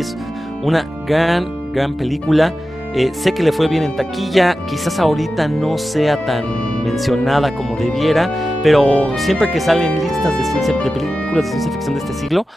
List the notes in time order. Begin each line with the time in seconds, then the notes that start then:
Already playing: A#1 A#2 F3 A3 D4 F4 D5
0.19 A1 A2 C#4 E4 G5
0.45 G3 E4 A4
0.69 D2 D3 D4 F4 F5
0.95 F3 D4 A4
1.21 D2 D3
1.47 F3 D4 A4
1.71 D2 D3
1.97 F3 D4 A4
2.21 D2 D4 D5
2.34 A3
2.43 E4 A4 E5
2.57 D4
2.67 A3 F4 F5
2.81 A4
2.92 C4 D4
3.05 A4
3.15 D4 A4 A5
3.28 A4
3.40 D4
3.52 A4
3.63 E2 C#4 G4 G5
3.75 G3
3.87 C#5
3.98 C#4
4.08 G3 B3 F#4 F#5
4.21 C#5
4.33 C#4 E4 E5
4.44 G4
4.55 F2 A3 D4 D5
4.68 A3
4.79 G3 A4
4.91 D4
5.01 A1 A3 A4
5.14 A3
5.25 A#3 A4 A#4
5.37 E4
5.49 A3 C4 C5
5.62 A4
5.73 E4
5.84 A4
5.95 D4 E4 E5
6.08 A4
6.19 C4 E4
6.31 A4
6.41 B1 B3 D4 D5
6.54 G#3
6.66 D5
6.76 D4
6.87 G#3 C#4 C#5
6.98 D5
7.08 B3 D4 B4
7.21 G#4
7.32 C2 A3 A4
7.44 A3
7.54 C5
7.66 E4
7.77 A1 C4 D4 C5
7.89 A3
8.00 D4 C5 D5
8.12 D4
8.22 A3 D4 F#4 F#5
8.35 C5
8.46 D4
8.58 A4
8.68 A#1 D4 G4 G5
8.82 G3
8.93 A#4
9.04 D4
9.14 D#2 C4 D#4 D#5
9.27 G3
9.36 F4 C5 F5
9.50 G4
9.60 G3 C4 G4 G5
9.74 C5
9.85 G4
9.96 C5
10.06 D2 F#3 A4 A5
10.19 F#3
10.31 A4
10.44 D4
10.54 D#2 G3 C4 C5
10.67 G3
10.79 D4 G4 D5
10.91 A#3
11.02 G3 D#4 D#5
11.15 G4
11.27 A#3
11.38 G4
11.51 D#2 G3 A#3 A#4
11.63 A#3
11.76 G4
11.88 C#4
11.99 D2 G3 D4 D5
12.14 A#3